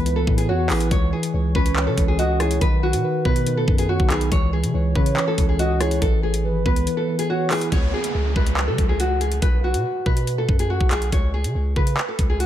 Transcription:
Already playing: 808-style bass C#2, tine electric piano E3 B3, nylon-string guitar B4, soft synth lead B4
0.06 tine electric piano E3, closed hi-hat
0.16 nylon-string guitar A4
0.27 808-style bass A2, tine electric piano E3, kick
0.38 nylon-string guitar G#4, closed hi-hat
0.48 808-style bass E2, nylon-string guitar F#4, soft synth lead C#5
0.70 808-style bass A1, tine electric piano E4, nylon-string guitar G#4, soft synth lead B4, clap, open hi-hat
0.81 closed hi-hat
0.91 808-style bass C#2, tine electric piano E3, nylon-string guitar C#5, kick, closed hi-hat
1.13 tine electric piano E3, nylon-string guitar G#4
1.23 closed hi-hat
1.34 808-style bass C#2, tine electric piano E3, soft synth lead C#5
1.55 808-style bass C#2, tine electric piano C#4, nylon-string guitar B4, kick
1.66 closed hi-hat
1.76 tine electric piano E3, clap
1.87 808-style bass C#3, nylon-string guitar A4
1.98 808-style bass C#2, tine electric piano E3, kick, closed hi-hat
2.08 nylon-string guitar G#4
2.19 nylon-string guitar F#4, soft synth lead D#5, closed hi-hat
2.40 tine electric piano E4, nylon-string guitar G#4, soft synth lead C#5, cross-stick, closed hi-hat
2.51 closed hi-hat
2.61 808-style bass B1, tine electric piano D#3, nylon-string guitar B4, kick, closed hi-hat
2.83 tine electric piano D#3, nylon-string guitar F#4
2.93 808-style bass B2, closed hi-hat
3.04 tine electric piano D#3, soft synth lead B4
3.25 808-style bass B2, tine electric piano B3, nylon-string guitar B4, kick
3.36 closed hi-hat
3.46 tine electric piano D#3, closed hi-hat
3.57 nylon-string guitar A4
3.68 808-style bass F#2, tine electric piano D#3, kick
3.78 nylon-string guitar G#4, closed hi-hat
3.89 nylon-string guitar F#4, soft synth lead C#5
4.00 808-style bass B1, kick
4.10 808-style bass B1, tine electric piano D#4, nylon-string guitar G#4, soft synth lead B4, clap, closed hi-hat
4.21 closed hi-hat
4.32 808-style bass C#2, tine electric piano E3, nylon-string guitar C#5, kick, closed hi-hat
4.53 tine electric piano E3, nylon-string guitar G#4
4.63 808-style bass C#3, closed hi-hat
4.74 808-style bass C#2, tine electric piano E3, soft synth lead C#5
4.95 808-style bass C#3, tine electric piano C#4, nylon-string guitar B4, kick
5.06 closed hi-hat
5.17 tine electric piano E3, clap
5.27 nylon-string guitar A4
5.38 808-style bass C#2, tine electric piano E3, kick, closed hi-hat
5.49 nylon-string guitar G#4
5.59 nylon-string guitar F#4, soft synth lead D#5, closed hi-hat
5.80 tine electric piano E4, nylon-string guitar G#4, soft synth lead C#5, cross-stick, closed hi-hat
5.91 closed hi-hat
6.02 808-style bass A1, tine electric piano E3, nylon-string guitar A4, kick, closed hi-hat
6.23 tine electric piano E3, nylon-string guitar G#4
6.34 closed hi-hat
6.44 808-style bass G#1, tine electric piano E3, soft synth lead B4
6.66 808-style bass C#2, tine electric piano B3, nylon-string guitar B4, kick
6.76 closed hi-hat
6.87 tine electric piano E3, closed hi-hat
6.97 nylon-string guitar A4
7.08 tine electric piano E3
7.19 nylon-string guitar G#4, closed hi-hat
7.29 nylon-string guitar F#4, soft synth lead C#5
7.51 tine electric piano E4, nylon-string guitar G#4, soft synth lead B4, clap, open hi-hat
7.61 closed hi-hat
7.72 808-style bass C#2, nylon-string guitar C#5, kick, closed hi-hat, downlifter
7.94 nylon-string guitar G#4
8.04 closed hi-hat
8.15 808-style bass C#2
8.36 808-style bass C#2, nylon-string guitar B4, kick
8.46 closed hi-hat
8.57 clap
8.68 808-style bass C#3, nylon-string guitar A4
8.78 808-style bass C#2, kick, closed hi-hat
8.89 nylon-string guitar G#4
9.00 nylon-string guitar F#4, closed hi-hat
9.21 nylon-string guitar G#4, closed hi-hat
9.32 closed hi-hat
9.42 808-style bass B1, nylon-string guitar B4, kick, closed hi-hat
9.64 nylon-string guitar F#4
9.74 808-style bass B2, closed hi-hat
10.06 808-style bass B2, nylon-string guitar B4, kick
10.17 closed hi-hat
10.27 closed hi-hat
10.38 nylon-string guitar A4
10.49 808-style bass F#2, kick
10.59 nylon-string guitar G#4, closed hi-hat
10.70 nylon-string guitar F#4
10.81 808-style bass B1, kick
10.91 808-style bass B1, nylon-string guitar G#4, clap, closed hi-hat
11.02 closed hi-hat
11.12 808-style bass C#2, nylon-string guitar C#5, kick, closed hi-hat
11.34 nylon-string guitar G#4
11.44 808-style bass C#3, closed hi-hat
11.55 808-style bass C#2
11.76 808-style bass C#3, nylon-string guitar B4, kick
11.87 closed hi-hat
11.97 clap
12.08 nylon-string guitar A4
12.19 808-style bass C#2, kick, closed hi-hat
12.30 nylon-string guitar G#4
12.40 nylon-string guitar F#4, closed hi-hat

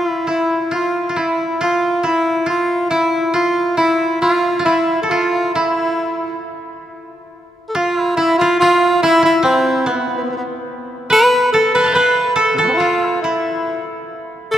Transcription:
Already playing: tenor saxophone F4, koto F4
0.07 tenor saxophone E4
0.27 koto E4, tenor saxophone E4
0.71 koto F4, tenor saxophone F4
1.09 koto F4
1.16 koto E4, tenor saxophone E4
1.61 koto F4, tenor saxophone F4
2.03 koto E4, tenor saxophone E4
2.46 koto F4, tenor saxophone F4
2.90 tenor saxophone E4, koto E4
3.34 koto F4, tenor saxophone F4
3.77 koto E4, tenor saxophone E4
4.22 tenor saxophone F4, koto F4
4.59 koto F4
4.65 tenor saxophone E4, koto E4
5.02 tenor saxophone A4, koto A4
5.10 tenor saxophone F4, koto F4
5.55 tenor saxophone E4, koto E4
7.69 tenor saxophone A4
7.75 koto F4, tenor saxophone F4
7.98 koto E4
8.17 tenor saxophone E4, koto E4
8.38 tenor saxophone F4, koto F4
8.60 tenor saxophone F4, koto F4
9.03 tenor saxophone E4, koto E4
9.23 koto E4, tenor saxophone E4
9.43 koto C4, tenor saxophone C4
9.86 koto B3, tenor saxophone B3
9.93 tenor saxophone B3
10.00 tenor saxophone B3
10.08 tenor saxophone B3
10.17 tenor saxophone B3
10.24 tenor saxophone B3
10.30 tenor saxophone B3
10.37 tenor saxophone B3
11.10 koto B4, tenor saxophone B4
11.53 tenor saxophone A4, koto A4
11.75 tenor saxophone B4, koto B4 C6
11.80 koto A5 B5
11.86 koto E5 F5
11.92 tenor saxophone B4, koto B4 C5
12.36 koto A4, tenor saxophone A4
12.54 tenor saxophone C3 E3 A4
12.58 tenor saxophone F3, koto A4
12.64 tenor saxophone A3 B3
12.69 tenor saxophone C4
12.73 tenor saxophone E4 F4
12.80 koto F4
13.04 koto E4
13.22 tenor saxophone E4, koto E4
14.51 tenor saxophone A4, koto A4

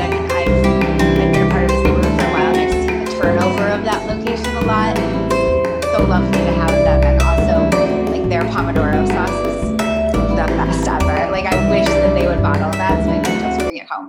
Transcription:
Already playing: upright bass E2, steel-string acoustic guitar G3 C4 E4, cuban tres G4
0.12 muted steel-string acoustic guitar stroke, high bongo, claves
0.29 cuban tres C5, high bongo
0.46 upright bass C2, steel-string acoustic guitar E3 G3 C4 E4, high bongo, low bongo
0.64 steel-string acoustic guitar G3 C4 E4, cuban tres G4, high bongo
0.81 steel-string acoustic guitar C3 E3 G3 D4 E4, high bongo, claves
0.98 steel-string acoustic guitar E3 G3 D4 E4, cuban tres C4, high bongo
1.16 high bongo
1.33 upright bass C2, cuban tres G4, claves
1.51 muted steel-string acoustic guitar stroke, high bongo
1.68 cuban tres C5, high bongo
1.85 upright bass D2, steel-string acoustic guitar E3 G3 D4 E4, high bongo, low bongo, claves
2.02 steel-string acoustic guitar E3 G3 D4 E4, cuban tres A4, high bongo
2.19 steel-string acoustic guitar D3 A3 C4 F#4, cuban tres C4, high bongo
2.36 steel-string acoustic guitar A3 C4 F#4, high bongo, claves
2.54 cuban tres F#4, high bongo
2.71 upright bass D2, cuban tres A4
2.88 muted steel-string acoustic guitar stroke, high bongo, claves
3.05 cuban tres C5, high bongo
3.23 upright bass G1, steel-string acoustic guitar D3 A3 C4 F#4, high bongo, low bongo
3.40 steel-string acoustic guitar A3 C4 F#4, cuban tres E4, high bongo
3.58 steel-string acoustic guitar G3 B3 E4, high bongo
3.75 steel-string acoustic guitar B3 E4, high bongo
3.92 cuban tres A4, high bongo
4.10 upright bass D2
4.27 muted steel-string acoustic guitar stroke, high bongo
4.44 cuban tres B4, high bongo
4.61 upright bass A1, steel-string acoustic guitar G3 B3 E4, high bongo, low bongo
4.78 steel-string acoustic guitar B3 E4, high bongo
4.96 steel-string acoustic guitar E3 G3 C4 E4, cuban tres A4, high bongo
5.13 steel-string acoustic guitar G3 C4 E4, high bongo
5.30 cuban tres C5, high bongo
5.47 upright bass E2
5.65 muted steel-string acoustic guitar stroke, high bongo
5.82 cuban tres D5, high bongo
5.99 upright bass C2, steel-string acoustic guitar E3 G3 C4 E4, high bongo, low bongo
6.16 steel-string acoustic guitar G3 C4 E4, high bongo
6.33 steel-string acoustic guitar C3 E3 G3 D4 E4, cuban tres C5, high bongo
6.51 steel-string acoustic guitar E3 G3 D4 E4, high bongo
6.68 cuban tres D5, high bongo
6.85 upright bass C2
7.03 muted steel-string acoustic guitar stroke, high bongo
7.20 cuban tres E5, high bongo
7.37 upright bass D2, steel-string acoustic guitar E3 G3 D4 E4, high bongo, low bongo
7.55 steel-string acoustic guitar E3 G3 D4 E4, high bongo
7.71 steel-string acoustic guitar D3 A3 C4 F#4, cuban tres D5, high bongo
7.89 steel-string acoustic guitar A3 C4 F#4, high bongo
8.07 high bongo
8.24 upright bass A1
8.41 muted steel-string acoustic guitar stroke, high bongo
8.58 upright bass A1, high bongo
8.75 upright bass G1, steel-string acoustic guitar D3 A3 C4 F#4, low bongo
8.93 steel-string acoustic guitar A3 C4 F#4, low bongo
9.10 steel-string acoustic guitar G3 B3 E4, high bongo
9.27 steel-string acoustic guitar B3 E4, cuban tres D5, high bongo
9.45 high bongo
9.62 upright bass D2
9.79 cuban tres E5, muted steel-string acoustic guitar stroke, high bongo
9.97 high bongo
10.14 upright bass A1, steel-string acoustic guitar G3 B3 E4, cuban tres D5, high bongo, low bongo
10.31 steel-string acoustic guitar B3 E4, high bongo
10.48 steel-string acoustic guitar E3 G3 C4 E4, high bongo
10.66 steel-string acoustic guitar G3 C4 E4, high bongo
10.83 high bongo
11.00 upright bass E2, cuban tres D5
11.17 muted steel-string acoustic guitar stroke, high bongo
11.34 upright bass D2, high bongo
11.52 upright bass C2, steel-string acoustic guitar E3 G3 C4 E4, cuban tres E5, high bongo, low bongo
11.69 steel-string acoustic guitar G3 C4 E4, high bongo
11.86 steel-string acoustic guitar C3 E3 G3 D4 E4, cuban tres D5, high bongo
12.03 steel-string acoustic guitar E3 G3 D4 E4, high bongo
12.20 high bongo
12.38 upright bass G2
12.54 muted steel-string acoustic guitar stroke, high bongo
12.72 cuban tres E5, high bongo
12.89 upright bass D2, steel-string acoustic guitar E3 G3 D4 E4, high bongo, low bongo
13.07 steel-string acoustic guitar E3 G3 D4 E4, high bongo
13.24 steel-string acoustic guitar D3 A3 C4 F#4, cuban tres F#5, high bongo
13.41 steel-string acoustic guitar A3 C4 F#4, high bongo
13.58 cuban tres D5, high bongo

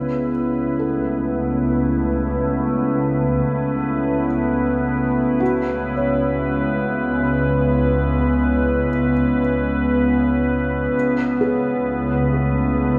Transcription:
Already playing: double bass section C#2, ambient pad C#3 B3 E4 B4, synth drone C#3 C#4, felt piano G#4
0.00 ambient pad A3
0.79 felt piano A4
5.40 double bass section C#2, felt piano F#4
5.52 ambient pad G#3
5.68 felt piano B4
5.97 felt piano C#5
10.94 double bass section C#2
11.41 felt piano G#4
11.58 ambient pad A3

